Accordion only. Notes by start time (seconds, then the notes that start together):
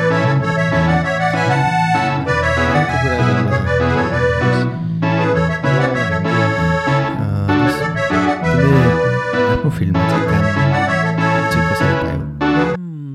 0.10 C#5 E5
0.25 A4 C#5
0.41 A4 C#5
0.57 C#5 E5
0.71 C#5 E5
0.87 D5 F#5
1.03 C#5 E5
1.19 D5 F#5
1.34 E5 G#5
1.49 F#5 A5
2.26 B4 D5
2.41 C#5 E5
2.73 D5 F#5
2.88 E5 G#5
3.18 E5 G#5
3.34 C#5 E5
3.50 G#4 C#5
3.65 B4 D5
3.80 G#4 B4 C#5
3.87 G#4 B4
3.95 A4 C#5
4.11 B4 D5
5.18 G#4 B4
5.34 A4 C#5
5.49 C#5 E5
5.64 C#5 E5
5.79 D5 F#5
5.94 C#5 E5
6.10 A4 C#5
6.25 A4 C#5
7.64 A4 C#5
7.80 A4 D5
7.95 C#5 E5
8.11 A4 E5
8.27 D5 F#5
8.42 B4 E5
8.57 B4 D5
8.72 B4 D5
10.09 G#4 B4
10.26 A4 C#5
10.41 C#5 E5
10.56 C#5 E5
10.72 D5 F#5
10.87 C#5 E5
11.03 A4 C#5
11.18 A4 C#5
12.57 G#4 B4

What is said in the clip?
द्याट्स नट गुड है अनि कामको कुरा गर्दाखेरि जस अब हामीले जस तिमीले आफ्नो फिल्डमा चाहिँ काम चाहिँ कसरी पायौ? काम